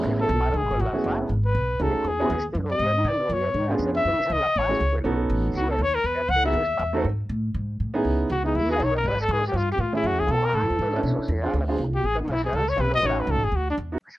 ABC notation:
X:1
M:4/4
L:1/8
Q:"Swing" 1/4=240
K:C#m
V:1 name="Trumpet"
z A3 G2 F2- | F z2 B3 A2 | G3 z2 d3 | =d2 c3 z2 e- |
e2 d2 c3 z | z4 F A c ^A | B2 f e4- e | z8 |
z2 F D E G c ^A | B A G =G ^E G E =E | F G A ^A =A4 | z6 z =G |
G B, E G A c B d | c B A G F =D z2 |]
V:2 name="Grand piano"
[A,,G,B,CE]2 z4 z [A,B,CEG]- | [A,B,CEG]2 z4 [A,CDFG]2 | z [B,CEFG] z6 | z4 z [B,C=D^EG]3 |
z4 z [A,CEFG] z2 | [B,CDFA]4- [B,CDFA] z3 | z3 [B,DEFG] z3 [A,^B,DFA] | z6 z [B,CDEG]- |
[B,CDEG]2 z [B,DEG] z [B,DEF] z2 | z6 z [A,CEG]- | [A,CEG]2 z4 z [C=DEA]- | [C=DEA]2 z [^B,D^EG] z [=CD=F_A] z2 |
z8 | [A,CDF]3 z4 [B,DEF] |]
V:3 name="Upright bass" clef=bass
A,,,2 B,,,2 (3C,, A,,, G,,, A,,, z | F,,,2 G,,,2 B,,,2 C,, z | E,,2 D,,2 F,,2 G,,2 | C,2 F,,2 G,,2 ^E,,2 |
F,, z C,, z A,,,2 C,,2 | B,,,2 A,,,2 C,,2 D,,2 | E,,2 C,,2 D,,2 E,,2 | G,,2 A,,2 G,,2 A,,2 |
C,,2 C,,2 D,,2 B,,,2 | G,,,2 G,,2 =G,,2 A,,2 | (3F,, E,, C,, B,,2 (3A,, F,, E,, G,,2 | B,, z E,,2 =D,,2 =C,,2 |
A,,,2 B,,,2 C,,2 B,,,2 | A,,,2 (3C,, A,,, F,,, =D,,2 E,,2 |]